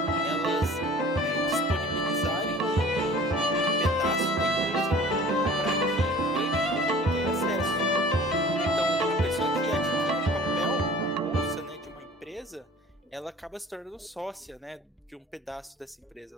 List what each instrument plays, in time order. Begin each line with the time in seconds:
Already playing: upright piano D1 F3 D4 E4
0.07 upright piano A1, accordion E5, fiddle E5, bodhran
0.28 upright piano F3 D4 E4
0.44 upright piano F3 D4 E4, accordion A4, fiddle A4, bodhran
0.62 upright piano C2, fiddle B4, accordion B4, bodhran
0.81 upright piano E3 C4 D4, accordion A4, fiddle A4, bodhran
0.99 upright piano E3 C4 D4, accordion C5, fiddle C5
1.16 upright piano G1, accordion D5, fiddle D5, bodhran
1.35 upright piano E3 C4 D4
1.52 upright piano E3 C4 D4, fiddle E5, accordion E5, bodhran
1.69 upright piano D1 D2, accordion D5, fiddle D5, bodhran
1.90 upright piano F3 A3 D4, bodhran
2.06 upright piano F3 A3 D4, bodhran
2.23 upright piano A1, bodhran
2.43 upright piano F3 A3 D4
2.60 upright piano F3 A3 D4, fiddle A4, accordion A4, bodhran
2.77 upright piano D1 D2, accordion B4, fiddle B4, bodhran
2.96 upright piano F3 A3 D4, accordion A4, fiddle A4, bodhran
3.12 upright piano F3 A3 D4, accordion C5
3.17 fiddle C5
3.31 upright piano A1, accordion D5, bodhran
3.35 fiddle D5
3.50 upright piano F3 A3 D4, accordion D5, fiddle D5
3.67 upright piano F3 A3 D4, bodhran
3.83 upright piano C2, accordion C5, fiddle C5, bodhran
4.03 upright piano E3 G3 C4, accordion E5, fiddle E5, bodhran
4.19 upright piano E3 G3 C4
4.37 upright piano G1, accordion E5, fiddle E5, bodhran
4.57 upright piano E3 G3 C4
4.74 upright piano E3 G3 C4, accordion G4, fiddle G4, bodhran
4.91 upright piano D1 D2, accordion B4, fiddle B4, bodhran
5.10 upright piano G3 A3 D4, accordion A4, fiddle A4, bodhran
5.28 upright piano G3 A3 D4, accordion C5, fiddle C5
5.45 upright piano D2, accordion D5, fiddle D5, bodhran
5.64 upright piano G3 A3 D4, accordion D5, fiddle D5
5.80 upright piano G3 A3 D4, accordion B4, fiddle B4, bodhran
5.98 upright piano C2, accordion C5, fiddle C5, bodhran
6.18 upright piano E3 C4 D4, bodhran
6.35 upright piano E3 C4 D4, accordion D5, fiddle D5, bodhran
6.52 upright piano G1, accordion E5, fiddle E5, bodhran
6.66 fiddle F5
6.72 upright piano E3 C4 D4
6.76 fiddle E5, accordion E5
6.88 upright piano E3 C4 D4, accordion A4, fiddle A4, bodhran
7.05 upright piano E1 E2, accordion B4, fiddle B4, bodhran
7.24 upright piano G3 B3 E4, accordion A4, fiddle A4, bodhran
7.41 upright piano G3 B3 E4, accordion C5, fiddle C5
7.58 upright piano B1, accordion D5, fiddle D5, bodhran
7.78 upright piano G3 B3 E4, fiddle D5, accordion D5
7.95 upright piano G3 B3 E4, bodhran
8.11 upright piano D1 D2, fiddle C5, accordion C5, bodhran
8.32 upright piano F3 D4 E4, fiddle E5, accordion E5, bodhran
8.49 upright piano F3 D4 E4
8.57 fiddle D5, accordion F5
8.64 upright piano A1, fiddle E5, accordion E5, bodhran
8.85 upright piano F3 D4 E4
9.00 upright piano F3 D4 E4, fiddle A4, accordion A4, bodhran
9.19 upright piano C2, fiddle B4, accordion B4, bodhran
9.38 upright piano E3 C4 D4, fiddle A4, accordion A4, bodhran
9.55 upright piano E3 C4 D4, accordion C5, fiddle C5
9.71 upright piano G1, accordion D5, fiddle D5, bodhran
9.92 upright piano E3 C4 D4
10.08 upright piano E3 C4 D4, fiddle E5, accordion E5, bodhran
10.20 fiddle E5
10.25 upright piano D1 D2, fiddle D5, accordion D5, bodhran
10.46 upright piano F3 A3 D4, bodhran
10.63 upright piano F3 A3 D4, bodhran
10.79 upright piano A1, bodhran
10.99 upright piano F3 A3 D4
11.17 upright piano F3 A3 D4, bodhran
11.33 upright piano D2 A2 F3 A3 D4 A4, fiddle D5, accordion D5, bodhran